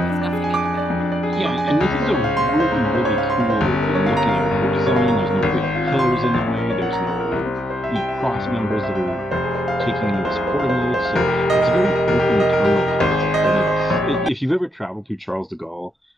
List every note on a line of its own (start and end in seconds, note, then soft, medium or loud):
0.00 0.86 F2 medium
0.09 0.28 D4 medium
0.22 0.39 D5 medium
0.33 0.51 G#4 medium
0.44 0.62 G#5 medium
0.54 0.72 D6 medium
0.65 0.84 G#5 medium
0.77 0.95 D5 medium
0.90 1.77 F2 medium
1.00 1.18 D4 medium
1.12 1.29 D5 medium
1.23 1.41 G#4 medium
1.33 1.51 G#5 medium
1.45 1.63 D6 medium
1.58 1.75 G#5 medium
1.68 1.79 D5 medium
1.81 2.68 C#2 loud
1.91 2.09 C#4 medium
2.02 2.20 C5 medium
2.14 2.32 C#5 medium
2.24 2.42 F5 medium
2.37 2.55 C6 loud
2.49 2.66 F5 medium
2.60 2.78 C5 medium
2.72 2.89 G#2 medium
2.84 3.01 C#4 medium
2.95 3.12 C5 medium
3.05 3.23 C#5 medium
3.18 3.35 F5 medium
3.30 3.46 C6 medium
3.40 3.57 F5 medium
3.50 3.61 C5 medium
3.61 4.49 G1 loud
3.72 3.90 C#4 medium
3.83 4.02 A#4 medium
3.95 4.13 C#5 medium
4.06 4.25 F5 medium
4.17 4.35 A#5 loud
4.29 4.47 F5 medium
4.40 4.58 A#4 medium
4.51 4.70 G2 medium
4.63 4.81 C#4 medium
4.75 4.93 A#4 medium
4.86 5.04 C#5 medium
4.96 5.15 F5 medium
5.08 5.27 A#5 medium
5.19 5.38 F5 medium
5.30 5.42 A#4 medium
5.43 6.32 G#1 loud
5.54 5.72 C4 medium
5.64 5.83 C5 medium
5.75 5.95 F4 medium
5.88 6.07 F5 medium
5.99 6.18 C6 medium
6.12 6.31 F5 medium
6.24 6.36 C5 medium
6.34 7.30 A#1 medium
6.47 6.66 C#4 medium
6.58 6.78 A#4 medium
6.70 6.90 C#5 medium
6.82 7.02 F#5 medium
6.93 7.14 A#5 medium
7.07 7.28 F#5 medium
7.20 7.33 A#4 medium
7.32 8.30 C2 medium
7.45 7.66 C4 medium
7.57 7.78 G4 soft
7.70 7.91 C5 medium
7.84 8.04 E5 medium
7.96 8.16 G5 medium
8.09 8.29 E5 medium
8.20 8.41 G4 medium
8.34 8.54 G2 medium
8.46 8.66 C4 medium
8.59 8.78 G4 medium
8.71 8.90 C5 medium
8.83 9.03 E5 medium
8.95 9.15 G5 medium
9.07 9.27 E5 medium
9.19 9.31 G4 medium
9.31 10.23 F1 medium
9.31 9.51 C5 medium
9.44 9.63 G#4 medium
9.55 9.74 C5 medium
9.68 9.87 F5 medium
9.80 9.98 C5 medium
9.91 10.10 G#4 medium
10.03 10.21 C5 medium
10.14 10.32 F5 medium
10.24 10.43 C2 medium
10.24 10.44 C5 medium
10.35 10.55 G#4 medium
10.48 10.66 C5 medium
10.59 10.78 F5 medium
10.69 10.89 C5 medium
10.81 11.00 G#4 medium
10.94 11.12 C5 medium
11.05 11.17 F5 medium
11.16 12.05 F1 loud
11.16 11.34 A#4 medium
11.28 11.46 G4 medium
11.40 11.58 A#4 medium
11.50 11.69 D#5 loud
11.62 11.80 A#4 medium
11.73 11.92 G4 medium
11.85 12.03 A#4 medium
11.95 12.14 D#5 medium
12.08 12.96 F1 medium
12.08 12.26 A#4 medium
12.20 12.38 G4 medium
12.30 12.49 A#4 medium
12.40 12.59 D#5 medium
12.53 12.71 A#4 medium
12.65 12.83 G4 medium
12.76 12.94 A#4 medium
12.88 12.99 D#5 medium
13.00 13.89 G#1 loud
13.00 13.18 C5 medium
13.11 13.29 G#4 medium
13.23 13.40 C5 medium
13.34 13.52 D#5 loud
13.44 13.63 C5 medium
13.56 13.75 G#4 medium
13.67 13.86 C5 medium
13.79 13.91 D#5 medium
13.90 14.29 A#1 medium
13.90 14.09 C#5 medium
14.02 14.21 G4 medium
14.14 14.29 C#5 medium